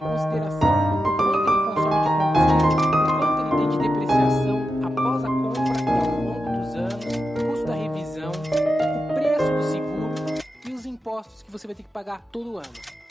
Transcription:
Already playing: D#4 G4 G5
0.05 D#3
0.34 D#3
0.61 G2 G3 D#4 G4 A#5
0.91 G3
1.05 C6
1.19 G3 D6
1.34 D#6
1.47 G3 D6
1.76 D#3 D#4 G4 C6
1.91 G#5
2.06 D#3 A#5
2.20 G5
2.35 D#2 D#3 C4 F4 G#5
2.49 A#5
2.63 D#3 C6
2.78 D6
2.93 D#3 D#6
3.08 C6
3.22 D#3 D6
3.51 D3 A#3 F4 C6
3.80 D3 A#5
4.09 C2 C3 D#4 G#4 G#5
4.39 C3
4.68 C3
4.97 C3 D6
5.27 C3 C6
5.57 C3 G#5
5.87 A#1 A#2 D#4 A#4 G#5
6.18 A#2
6.47 A#2 G5
6.77 A#2
7.06 A#2 D4 A#4
7.36 A#2 A#4
7.65 D#3 D#4 A#4
7.95 D#4
8.23 D#3
8.52 D#4 D5
8.66 D#5
8.80 D#3 F5
9.09 D#4 D#5
9.25 D5
9.39 D#3 C4 G#4 C5
9.68 D#4
9.97 D#3
10.26 D#4

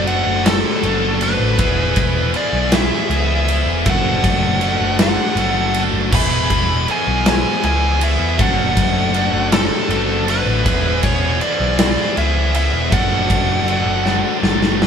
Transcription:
Already playing: F#1 F#3 A3 D4 A4
0.06 F#3 A3 D4 A4 F#5, ride
0.27 F#1
0.44 F#3 A3 D4 A4, snare, ride
0.83 F#1 F#3 A3 D4 A4, ride
1.20 A3 D4 A4 B4, ride
1.40 A1
1.58 E1 E3 B3 E4 G#4, kick, ride
1.96 E1 B3 E4 G#4, kick, ride
2.34 E3 B3 E4 G#4 D5, ride
2.53 B1
2.72 B3 E4 G#4 E5, snare, ride
2.76 E3
3.08 C#2 E3 B3 E4 G#4, ride
3.47 B3 E4 G#4, ride
3.66 E1
3.86 F#1 F#3 A3 D4 A4 F#5, kick, ride
4.23 F#1 A3 D4 A4, kick, ride
4.61 F#3 A3 D4 A4, ride
4.81 F#1
4.98 A3 D4 A4 F#5, snare, ride
5.02 F#3
5.36 F#1 F#3 A3 D4 A4, ride
5.74 A3 D4 A4, ride
5.94 F#1
6.11 E1 E3 B3 E4 G#4, kick, crash
6.15 B5
6.50 E1 B3 E4 G#4, kick, ride
6.88 E3 B3 E4 G#4 G#5, ride
7.08 B1
7.25 E3 B3 E4 G#4 G#5, snare, ride
7.62 C#2 E3 B3 E4 G#4 G#5, ride
7.99 B3 E4 G#4, ride
8.04 E5
8.20 E2
8.38 F#1 F#3 A3 D4 A4 F#5, kick, ride
8.76 F#1 A3 D4 A4, kick, ride
9.12 F#3 A3 D4 A4, ride
9.34 F#1
9.51 F#3 A3 D4 A4, snare, ride
9.89 F#1 F#3 A3 D4 A4, ride
10.27 A3 D4 A4 B4, ride
10.47 A1
10.64 E1 E3 B3 E4 G#4, kick, ride
11.02 E1 B3 E4 G#4 C#5, kick, ride
11.41 E3 B3 E4 G#4 D5, ride
11.60 B1
11.78 E3 B3 E4 G#4, snare, ride
12.14 C#2 E3 B3 E4 G#4 E5, ride
12.52 B3 E4 G#4 E5, ride
12.74 E1
12.90 F#1 F#3 A3 D4 A4 F#5, kick, ride
13.27 F#1 A3 D4 A4, kick, ride
13.64 F#3 A3 D4 A4, ride
13.86 F#1
14.02 F#3 A3 D4 A4, snare
14.40 F#1 F#3 A3 D4 A4, snare
14.62 snare
14.77 A3 D4 A4
14.82 snare

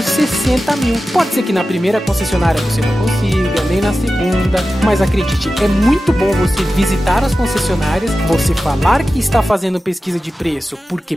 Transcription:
Already playing: G3
0.06 A2 A3 C#4 E4 G4 A4 C#5, snare, closed hi-hat
0.20 snare
0.32 A3 C#4 E4 G4 C#5, snare, closed hi-hat
0.45 E4 G4 C#5, kick, snare
0.57 muted clean electric guitar stroke, snare, closed hi-hat, tambourine
0.70 muted clean electric guitar stroke, snare, closed hi-hat
0.82 E4 G4 C#5, kick, snare, closed hi-hat
0.95 muted clean electric guitar stroke, snare
1.07 muted clean electric guitar stroke, snare, closed hi-hat
1.20 E4 G4 C#5, snare
1.32 A3 C#4 E4 F#4 G4 C#5, closed hi-hat
1.45 muted clean electric guitar stroke
1.57 E4 G4 C#5
1.70 muted clean electric guitar stroke
1.82 muted clean electric guitar stroke
1.95 E4 G4 C#5
2.07 B1 A3 B3 D4 F#4 A4 B4 D5, muted clean electric guitar stroke, kick, closed hi-hat, crash
2.20 F#4 A4 D5
2.32 B1 F#4 A4 B4 D5, closed hi-hat
2.45 A1, muted clean electric guitar stroke, kick
2.57 snare, clap, closed hi-hat, tambourine
2.70 muted clean electric guitar stroke, closed hi-hat
2.82 B3 D4 F#4 A4 B4 D5, closed hi-hat
2.95 muted clean electric guitar stroke
3.07 F#4 A4 D5, closed hi-hat
3.20 muted clean electric guitar stroke
3.32 B1 D5, muted clean electric guitar stroke, kick, closed hi-hat
3.44 B3 D4 F#4 A4 B4 D5
3.57 B1, snare, clap, closed hi-hat, tambourine
3.70 muted clean electric guitar stroke
3.82 A1 F#3 C4 D4 F#4 A4 C5, open hi-hat
3.95 muted clean electric guitar stroke
4.07 F#5, muted clean electric guitar stroke, closed hi-hat
4.20 D4 F#4 C5
4.32 A1 D4 F#4 C5 E5, closed hi-hat
4.45 C2, muted clean electric guitar stroke, kick
4.57 muted clean electric guitar stroke, snare, clap, closed hi-hat, tambourine
4.70 muted clean electric guitar stroke, closed hi-hat
4.82 C4 D4 F#4 A4 C5, closed hi-hat
4.94 muted clean electric guitar stroke
5.07 muted clean electric guitar stroke, kick, closed hi-hat
5.19 D4 F#4 C5 D5
5.32 A1, muted clean electric guitar stroke, kick, closed hi-hat
5.44 C4 D4 F#4 A4 C5 E5, muted clean electric guitar stroke
5.57 A1 D5, muted clean electric guitar stroke, snare, clap, closed hi-hat, tambourine
5.69 D4 F#4 C5
5.82 D4 F#4 C5, open hi-hat
5.94 muted clean electric guitar stroke
6.07 G1 G3 B3 D4 F#4 G4 B4, muted clean electric guitar stroke, kick, closed hi-hat
6.19 D4 F#4 B4
6.32 G1 D4 F#4 A4 B4, closed hi-hat
6.44 F#1, muted clean electric guitar stroke, kick
6.57 snare, clap, closed hi-hat, tambourine
6.69 muted clean electric guitar stroke, closed hi-hat
6.82 B3 D4 F#4 G4 A4 B4, closed hi-hat
6.94 muted clean electric guitar stroke
7.07 D4 F#4 B4, closed hi-hat
7.19 muted clean electric guitar stroke
7.32 G1 B4, muted clean electric guitar stroke, kick, closed hi-hat
7.44 B3 D4 F#4 G4 B4
7.57 G1, snare, clap, closed hi-hat, tambourine
7.69 muted clean electric guitar stroke
7.82 D4 F#4 B4, open hi-hat
7.94 muted clean electric guitar stroke
8.07 A1 A3 C#4 E4 G4 A4 E5, muted clean electric guitar stroke, closed hi-hat
8.19 E4 G4 C#5
8.32 A1 E4 G4 C#5, closed hi-hat
8.44 G1, muted clean electric guitar stroke, kick
8.57 muted clean electric guitar stroke, snare, clap, closed hi-hat, tambourine
8.70 muted clean electric guitar stroke, closed hi-hat
8.82 A3 C#4 E4 G4 A4 C#5, kick, closed hi-hat
8.95 muted clean electric guitar stroke, closed hi-hat
9.07 muted clean electric guitar stroke, kick, closed hi-hat
9.20 muted clean electric guitar stroke
9.32 A1 E4 G4 C#5, kick, closed hi-hat
9.44 A3 C#4 E4 G4 A4, muted clean electric guitar stroke

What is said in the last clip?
60 mil. Pode ser que na primeira concessionária você não consiga, nem na segunda, mas acredite, é muito bom você visitar as concessionárias, você falar que está fazendo pesquisa de preço, porque